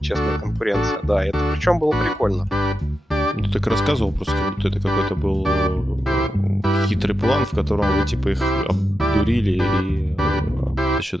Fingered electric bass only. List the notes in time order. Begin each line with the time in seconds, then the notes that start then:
0.14 D2
0.45 A1
0.74 A1
1.03 D2
1.34 D2
1.63 A1
1.93 A1
2.22 G1
2.52 G1
2.81 D2
3.10 D2
3.40 G1
3.70 G1
3.98 D2
4.28 D2
4.57 G1
5.17 D2
5.46 D2
5.76 C2
6.35 G2
6.64 G2
6.94 G1
7.52 D2
7.81 D2
8.11 C2
8.70 G2
8.99 D2
9.28 G1
9.89 D2
10.18 D2
10.48 C2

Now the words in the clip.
честная конкуренция, да. Это причем было прикольно. Ну, ты так рассказывал, просто как будто это какой-то был э, хитрый план, в котором вы типа их обдурили и э, за счет